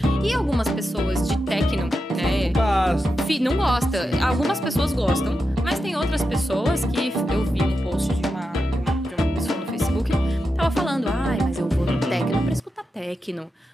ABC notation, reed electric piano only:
X:1
M:4/4
L:1/16
Q:"Swing 16ths" 1/4=95
K:Cmix
V:1 name="Reed electric piano"
[E,G,B,D]3 z [E,G,B,D]2 z [E,G,B,D] z [E,G,B,D]3 z [E,G,B,D]3 | z2 [E,G,B,CD]4- [E,G,B,CD] z3 [G,B,DE]4 z2 | [E,G,B,D]3 z [E,G,B,D]2 z [E,G,B,D] z [E,G,B,D]3 z [_E,=E,G,B,D]3 | z2 [E,G,B,D]4- [E,G,B,D] z3 [G,B,DE]4 z2 |
[E,G,B,E]3 z [E,G,B,D]2 z [E,G,B,D] z [E,G,B,D]3 z [E,G,B,D]3 |]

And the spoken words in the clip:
E algumas pessoas de techno, né? Fi- não gosta. Algumas pessoas gostam, mas tem outras pessoas que eu vi um post de uma, de uma, de uma pessoa no Facebook tava falando, ai, mas eu vou no techno pra escutar techno.